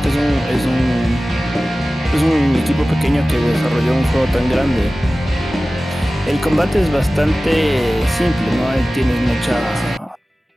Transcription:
0.04 A#1 A#2 F3 A#3, kick, open hi-hat
0.30 A#1, kick, open hi-hat
0.53 A#1, snare, open hi-hat
0.79 A#1, kick, open hi-hat
1.04 A#1, kick, open hi-hat
1.29 A#1 A#2 F3 A#3, kick, open hi-hat
1.43 snare
1.52 A#1 A#2 F3 A#3, snare, open hi-hat
1.79 D2, open hi-hat
2.03 D#2 D#3 A#3 D#4, kick, open hi-hat
2.30 D#2, open hi-hat
2.55 D#2, snare, open hi-hat
2.80 D#2, kick, open hi-hat
3.05 D#2, kick, open hi-hat
3.28 D#2 D#3 A#3 D#4, kick, snare, open hi-hat
3.43 snare
3.51 D#2 D#3 A#3 D#4, snare, open hi-hat
3.78 D#2, open hi-hat
4.03 F1 F2 C3 F3, kick, open hi-hat
4.29 F1, kick, open hi-hat
4.53 F1, snare, open hi-hat
4.78 F1, kick, open hi-hat
5.03 F1, kick, open hi-hat
5.26 F1 F2 C3 F3, kick, snare, open hi-hat
5.41 snare
5.51 F1 F2 C3 F3, snare, open hi-hat
5.77 F1, open hi-hat
6.01 G1 G2 D3 G3, kick, open hi-hat
6.27 G1, open hi-hat
6.52 G1, snare, open hi-hat
6.77 G1, kick, open hi-hat
7.02 G1, kick, open hi-hat
7.27 G1 G2 D3 G3, kick, snare, open hi-hat
7.52 G1 G2 D3 G3, snare, open hi-hat
7.77 A1, open hi-hat
8.01 A#1 A#2 F3 A#3, kick, open hi-hat
8.26 A#1, kick, open hi-hat
8.51 A#1, snare, open hi-hat
8.77 A#1, kick, open hi-hat
9.02 A#1, kick, open hi-hat
9.26 A#1 A#2 F3 A#3, kick, snare, open hi-hat
9.50 A#1 A#2 F3 A#3, snare, open hi-hat
9.74 A#1, open hi-hat

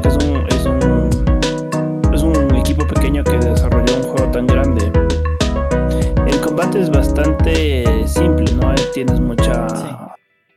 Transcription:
0.05 D#2 E3 G#3 B3 E4 B4, kick
0.20 cross-stick, snare, closed hi-hat
0.35 high woodblock
0.50 C#2 E3 G#3 B3 E4 D#5, kick, cross-stick, snare, closed hi-hat, cabasa
0.66 C#5
0.81 B1 D#3 F#3 B3 D#4 B4, closed hi-hat
1.12 kick, closed hi-hat, cabasa
1.27 D#3 F#3 B3 D#4 C#5, kick
1.42 B4, cross-stick, snare, closed hi-hat
1.58 closed hi-hat
1.72 D#3 F#3 B3 D#4, closed hi-hat, cabasa, high woodblock
2.03 C#2 E3 G#3 C#4 D#4, kick, closed hi-hat
2.19 closed hi-hat
2.34 C#5, closed hi-hat, cabasa, high woodblock
2.49 D#2 E3 G#3 C#4 D#4, kick
2.65 snare, closed hi-hat
2.80 closed hi-hat, high woodblock
2.95 C#2 E3 G#3 C#4 D#4 D#5, kick, closed hi-hat, cabasa
3.26 D#2 D#3 F#3 B3 D#4 B4, closed hi-hat
3.42 closed hi-hat
3.57 kick, closed hi-hat, cabasa
3.72 D#3 F#3 B3 D#4 C#5, kick
3.87 B4, cross-stick, snare, closed hi-hat
4.03 closed hi-hat
4.17 B1 D#3 F#3 B3 D#4, kick, closed hi-hat, cabasa, high woodblock
4.48 E2 E3 G#3 B3 E4 C#5, kick, closed hi-hat
4.64 closed hi-hat
4.79 closed hi-hat, cabasa, high woodblock
4.94 D#2 E3 G#3 B3 E4 B4, kick
5.10 cross-stick, snare, closed hi-hat
5.25 high woodblock
5.40 C#2 E3 G#3 B3 E4 D#5, kick, cross-stick, snare, closed hi-hat, cabasa
5.56 C#5
5.70 B1 D#3 F#3 B3 D#4 B4, closed hi-hat
6.02 kick, closed hi-hat, cabasa
6.17 D#3 F#3 B3 D#4 C#5, kick
6.32 B4, cross-stick, snare, closed hi-hat
6.48 closed hi-hat
6.62 D#3 F#3 B3 D#4, closed hi-hat, cabasa, high woodblock
6.93 C#2 E3 G#3 C#4 D#4, kick, closed hi-hat
7.09 closed hi-hat
7.24 C#5, closed hi-hat
7.39 D#2 E3 G#3 C#4 D#4, kick
7.55 cross-stick, snare, closed hi-hat
7.85 C#2 E3 G#3 C#4 D#4 D#5, kick, closed hi-hat
8.16 D#2 D#3 F#3 B3 D#4 B4, closed hi-hat
8.47 kick, snare, closed hi-hat
8.62 D#3 F#3 B3 D#4 C#5, kick
8.77 B4, cross-stick, snare, closed hi-hat
8.93 closed hi-hat
9.08 B1 D#3 F#3 B3 D#4, kick, closed hi-hat
9.38 E3 G#3 B3 E4 C#5, kick, closed hi-hat
9.54 closed hi-hat
9.69 closed hi-hat

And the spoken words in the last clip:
que es un es un es un equipo pequeño que desarrolló un juego tan grande. El combate es bastante simple, ¿no? Tienes mucha